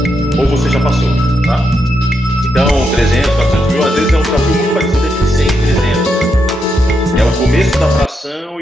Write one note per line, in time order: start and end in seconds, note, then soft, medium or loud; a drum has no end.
0.00 0.42 B1 medium
0.00 2.65 D3 medium
0.00 2.65 F#3 medium
0.00 2.65 A3 medium
0.00 2.64 B3 medium
0.00 2.65 B3 medium
0.00 2.64 D4 medium
0.00 2.65 A4 medium
0.00 2.66 C#5 medium
0.00 2.68 D5 medium
0.00 2.70 E6 medium
0.05 open hi-hat soft
0.05 low conga medium
0.05 claves medium
0.05 shaker soft
0.18 shaker medium
0.32 open hi-hat medium
0.32 muted conga medium
0.32 low conga medium
0.32 shaker soft
0.44 2.66 B1 medium
0.44 open hi-hat medium
0.44 shaker medium
0.62 open hi-hat soft
0.62 shaker soft
0.73 claves medium
0.73 shaker medium
0.89 open hi-hat soft
0.89 muted conga soft
0.89 shaker soft
1.01 open hi-hat medium
1.01 shaker medium
1.17 open hi-hat soft
1.17 shaker soft
1.29 shaker medium
1.44 open hi-hat soft
1.44 low conga medium
1.44 claves medium
1.44 shaker soft
1.57 open hi-hat medium
1.57 shaker medium
1.72 high conga medium
1.72 low conga medium
1.72 shaker soft
1.85 shaker medium
2.01 open hi-hat soft
2.01 shaker soft
2.12 open hi-hat medium
2.12 claves medium
2.12 shaker medium
2.29 open hi-hat soft
2.29 shaker soft
2.42 shaker medium
2.57 open hi-hat medium
2.57 low conga medium
2.57 shaker soft
2.65 2.81 F#1 medium
2.65 3.47 F#3 medium
2.65 3.49 E4 medium
2.65 kick loud
2.65 open hi-hat medium
2.65 crash loud
2.69 3.52 A4 medium
2.69 3.51 G#5 medium
2.69 8.05 A6 medium
2.69 claves medium
2.69 shaker medium
2.86 open hi-hat medium
2.86 shaker medium
2.97 3.20 F#1 medium
3.13 open hi-hat soft
3.13 muted conga soft
3.13 shaker medium
3.25 3.48 A1 medium
3.25 3.82 C#5 loud
3.25 clap medium
3.25 open hi-hat medium
3.25 shaker medium
3.41 open hi-hat medium
3.41 claves medium
3.41 shaker medium
3.49 3.65 F#1 loud
3.49 4.20 F#3 medium
3.49 4.21 E4 medium
3.54 4.22 F#4 medium
3.54 4.23 A4 medium
3.69 open hi-hat medium
3.69 low conga loud
3.69 shaker medium
3.81 4.38 A4 medium
3.81 open hi-hat medium
3.81 shaker medium
3.96 open hi-hat medium
3.96 high conga medium
3.96 shaker medium
4.09 kick loud
4.09 claves medium
4.23 4.61 F#3 medium
4.23 4.62 E4 medium
4.23 4.62 G#4 medium
4.23 4.63 A4 loud
4.23 clap medium
4.23 open hi-hat soft
4.23 muted conga medium
4.23 shaker medium
4.37 4.49 C#2 medium
4.37 4.94 G#4 medium
4.37 open hi-hat medium
4.37 shaker medium
4.53 open hi-hat medium
4.53 low conga medium
4.53 shaker medium
4.63 4.88 F#3 medium
4.63 4.90 E4 medium
4.63 4.90 G#4 medium
4.63 4.91 A4 medium
4.81 low conga medium
4.81 claves medium
4.81 shaker medium
4.90 5.72 F#3 medium
4.90 5.74 E4 medium
4.90 kick loud
4.90 open hi-hat medium
4.94 5.75 F#4 medium
4.94 5.77 A4 medium
4.94 5.76 A4 medium
4.94 shaker medium
5.10 open hi-hat medium
5.10 shaker soft
5.21 5.44 F#1 medium
5.37 open hi-hat medium
5.37 shaker medium
5.49 5.72 A1 medium
5.49 clap medium
5.49 claves medium
5.49 shaker medium
5.65 open hi-hat medium
5.65 shaker soft
5.73 5.90 F#1 loud
5.73 6.44 F#3 medium
5.73 6.45 E4 medium
5.78 6.47 G#4 medium
5.78 6.48 A4 loud
5.78 6.06 B4 medium
5.94 open hi-hat soft
5.94 muted conga soft
5.94 low conga medium
5.94 shaker medium
6.04 6.58 C#5 medium
6.04 open hi-hat medium
6.04 muted conga soft
6.04 shaker medium
6.21 open hi-hat medium
6.21 high conga medium
6.21 low conga medium
6.21 claves medium
6.21 shaker medium
6.33 kick loud
6.33 muted conga medium
6.48 6.86 F#3 medium
6.48 6.86 E4 medium
6.48 6.87 G#4 medium
6.48 6.87 A4 loud
6.48 clap medium
6.48 open hi-hat soft
6.48 shaker medium
6.62 open hi-hat medium
6.62 shaker medium
6.77 kick loud
6.77 open hi-hat medium
6.77 shaker medium
6.87 7.13 F#3 medium
6.87 7.14 E4 medium
6.87 7.14 G#4 medium
6.87 7.15 A4 medium
6.87 kick medium
6.87 claves medium
7.06 low conga medium
7.06 shaker medium
7.13 7.30 B1 loud
7.13 7.96 B3 medium
7.13 7.98 A4 medium
7.13 kick loud
7.18 7.99 C#5 medium
7.18 8.00 D5 medium
7.18 open hi-hat medium
7.18 shaker medium
7.33 open hi-hat medium
7.33 shaker medium
7.45 7.68 B1 medium
7.61 open hi-hat soft
7.61 muted conga soft
7.61 claves medium
7.61 shaker medium
7.73 7.96 D2 medium
7.73 8.05 C#5 loud
7.73 clap medium
7.73 open hi-hat medium
7.73 shaker medium
7.90 open hi-hat medium
7.90 shaker medium
7.97 8.05 B1 loud
7.97 8.05 B3 medium
7.97 8.05 A4 medium
8.02 8.05 C#5 medium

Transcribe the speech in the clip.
Ou você já passou, tá? Então, 300, 400 mil, às vezes é um desafio muito parecido entre 100 e 300 ali. É o começo da tração